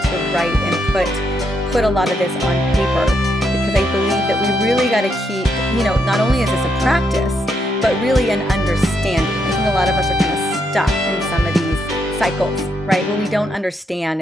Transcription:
<<
  \new Staff \with { instrumentName = "Fiddle" } { \time 4/4 \key g \major \tempo 4 = 89 e''8 d''4 b'4 r4. | c''8 d''8 e''8 d''8 g''4. f''8 | e''8 d''4 c''4 r4. | b'8 d''8 e''8 d''8 g''4. f''8 |
e''8 d''4 b'4 r4. | }
  \new Staff \with { instrumentName = "Twelve-string acoustic guitar" } { \time 4/4 \key g \major <g, d g b d' g'>4 <g b d' g'>8 <g b d' g'>8 <g, d g b d' g'>4 <g b d' g'>8 <c g c' e' g'>8~ | <c g c' e' g'>8 <c' e' g'>8 <g c' e' g'>8 <c' e' g'>8 <c g c' e' g'>4 <g c' g'>4 | <c g c' e' g'>8 <c' e' g'>8 <g c' e' g'>8 <c' e' g'>8 <c g c' e' g'>4 <g c' e' g'>8 <g, d g b d' g'>8~ | <g, d g b d' g'>4 <g b d' g'>8 <g b d' g'>8 <g, d g b d' g'>4 <g b d' g'>4 |
<g, d g b d' g'>8 <g b d' g'>8 <g b d' g'>8 <g b d' g'>8 <g, d g b d' g'>4 <g b d' g'>4 | }
  \new Staff \with { instrumentName = "Overdriven electric guitar" } { \clef bass \time 4/4 \key g \major <g, d g>8 <g, d>8 <g, d>8 <g, d g>8 <g, d>8 <g, d>8 <g, d g>8 <c g c'>8 | <c g c'>8 <c g>8 <c g>8 <c g c'>8 <c g>8 <c g>8 <c g c'>8 <c g>8 | <c g c'>8 <c g>8 <c g>8 <c g c'>8 <c g>8 <c g>8 <c g c'>8 <g, d g>8 | <g, d g>8 <g, d>8 <g, d>8 <g, d g>8 <g, d>8 <g, d>8 <g, d g>8 <g, d>8 |
<g, d g>8 <g, d>8 <g, d>8 <g, d g>8 <g, d>8 <g, d>8 <g, d g>8 <g, d>8 | }
  \new Staff \with { instrumentName = "Upright bass" } { \clef bass \time 4/4 \key g \major g,,8. g,8 g,,2 r16 c,8~ | c,8 c,4 e,2 r8 | c,8. c8 c,2 r16 g,,8~ | g,,8 g,,4 b,,2 r8 |
g,,8. g,8 g,,2 r8. | }
  \new DrumStaff \with { instrumentName = "Drums" } \drummode { \time 4/4 <hh bd>8 hh16 bd16 <hh ss>16 bd16 hh8 hh8 hh8 <hh ss>8 hh8 | <hh bd>8 <hh bd>16 hh16 <hh ss>8 <hh bd>8 hh8 hh16 hh16 <hh ss>8 hh8 | <hh bd>8 hh16 bd16 <hh ss>16 bd16 hh8 hh8 hh8 <hh ss>8 hh8 | <hh bd>8 <hh bd>16 hh16 <hh sn>8 <hh bd>8 hh8 hh16 hh16 <hh sn>8 hh8 |
<hh bd>8 hh16 bd16 <hh sn>16 bd16 hh8 hh8 hh8 <hh sn>8 hh8 | }
>>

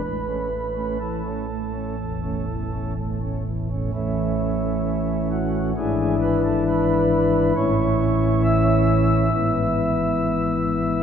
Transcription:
<<
  \new Staff \with { instrumentName = "Pipe organ" } { \time 4/4 \key a \major \tempo 4 = 66 b'4 a'2 r4 | e'4. fis'8 gis'8 b'16 a'16 b'4 | cis''4 e''2. | }
  \new Staff \with { instrumentName = "Pipe organ" } { \time 4/4 \key a \major << { a,16 <a cis'>16 a16 <a cis'>16 e16 <a cis'>16 a16 <a cis'>16 e,16 <a cis'>16 e16 <a cis'>16 a16 <a cis'>16 e16 <a cis'>16 | <a, e a cis'>2 <gis, e d' e'>2 | <a, e cis' e'>2 <gis, e b e'>2 | } \\ { a,,2 e,,2 | a,,2 gis,,2 | a,,2 gis,,2 | } >> }
>>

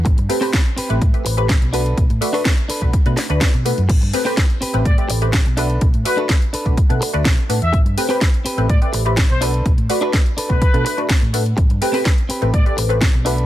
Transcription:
<<
  \new Staff \with { instrumentName = "Trumpet section" } { \time 4/4 \key a \dorian \tempo 4 = 125 r1 | r1 | r2 d''16 d''16 r4. | r8 b'16 r2. e''16 |
r2 d''16 d''16 r8. c''16 r8 | r4. r16 b'4 r4 r16 | r2 d''16 d''16 r4. | }
  \new Staff \with { instrumentName = "Clean electric guitar" } { \time 4/4 \key a \dorian r8. <c' g' b'>16 r8 <c' g' b'>8 r4. <d' a' b'>8 | r8. <d' a' b'>16 r8 <d' a' b'>8 r2 | r8. <c' g' b'>16 r8 <c' g' b'>8 r4. <d' a' b'>8 | r8. <d' a' b'>16 r8 <d' a' b'>8 r2 |
r8. <c' g' b'>16 r8 <c' g' b'>8 r4. <d' a' b'>8 | r8. <d' a' b'>16 r8 <d' a' b'>8 r2 | r8. <c' g' b'>16 r8 <c' g' b'>8 r4. <d' a' b'>8 | }
  \new Staff \with { instrumentName = "Analog polysynth" } { \time 4/4 \key a \dorian r8 <a c' g' b'>16 <a c' g' b'>16 r8. <a c' g' b'>16 r16 <a c' g' b'>8 <a c' g' b'>16 r8 <a d' fis' b'>16 r16 | r8 <a d' fis' b'>16 <a d' fis' b'>16 r8. <a d' fis' b'>16 r16 <a d' fis' b'>8 <a d' fis' b'>16 <a d' fis'>16 r16 <a d' fis' b'>16 r16 | r8 <a c' g' b'>16 <a c' g' b'>16 r8. <a c' g' b'>16 r16 <a c' g' b'>8 <a c' g' b'>16 r8 <a d' fis' b'>16 r16 | r8 <a d' fis' b'>16 <a d' fis' b'>16 r8. <a d' fis' b'>16 r16 <a d' fis' b'>8 <a d' fis' b'>16 r8 <a d' fis' b'>16 r16 |
r8 <a c' g' b'>16 <a c' g' b'>16 r8. <a c' g' b'>16 r16 <a c' g' b'>8 <a c' g' b'>16 r8 <a d' fis' b'>16 r16 | r8 <a d' fis' b'>16 <a d' fis' b'>16 r8. <a d' fis' b'>16 r16 <a d' fis' b'>8 <a d' fis' b'>16 r8 <a d' fis' b'>16 r16 | r8 <a c' g' b'>16 <a c' g' b'>16 r8. <a c' g' b'>16 r16 <a c' g' b'>8 <a c' g' b'>16 r8 <a d' fis' b'>16 r16 | }
  \new Staff \with { instrumentName = "Fingered electric bass" } { \clef bass \time 4/4 \key a \dorian a,,16 g,16 r4 r16 a,,16 r8 a,,8. b,,8. | b,,16 a,16 r4 r16 b,,16 r16 b,16 r16 d,16 r16 b,16 r16 fis,16 | a,,16 g,16 r4 r16 a,,16 a,16 r16 a,,8. b,,8. | b,,16 a,16 r4 r16 b,,16 r16 b,16 r16 d,16 b,,16 r16 a,16 e,16 |
a,,16 g,16 r4 r16 a,,16 a,16 r16 a,,8. b,,8. | b,,16 a,16 r4 r16 b,,16 r16 b,16 r8. a,8. | a,,16 g,16 r4 r16 a,,16 a,16 r16 a,,8. b,,8. | }
  \new DrumStaff \with { instrumentName = "Drums" } \drummode { \time 4/4 <hh bd>16 hh16 hho16 hho16 <hh bd sn>16 hh16 hho16 hh16 <hh bd>16 hh16 hho16 hh16 <hh bd sn>16 hh16 hho16 hh16 | <hh bd>16 hh16 hho16 hho16 <hh bd sn>16 hh16 hho16 <hh bd>16 <hh bd>16 hh16 <hho sn>16 hh16 <hh bd sn>16 hh16 hho16 hh16 | <cymc hh bd>16 hh16 hho16 hho16 <hh bd sn>16 hh16 hho16 hh16 <hh bd>16 hh16 hho16 hh16 <hh bd sn>16 hh16 hho16 hh16 | <hh bd>16 hh16 hho8 <hh bd sn>16 hh16 hho16 <hh bd>16 <hh bd>16 hh16 hho16 hh16 <hh bd sn>16 hh16 hho16 hh16 |
<hh bd>16 hh16 hho16 hho16 <hh bd sn>16 hh16 hho16 hh16 <hh bd>16 hh16 hho16 hh16 <hh bd sn>16 hh16 hho16 hh16 | <hh bd>16 hh16 hho16 hh16 <hh bd sn>16 hh16 hho16 <hh bd>16 <hh bd>16 hh16 hho16 hh16 <hh bd sn>16 hh16 hho16 hh16 | <hh bd>16 hh16 hho16 hho16 <hh bd sn>16 hh16 hho16 hh16 <hh bd>16 hh16 hho16 hh16 <hh bd sn>16 hh16 hho16 hh16 | }
>>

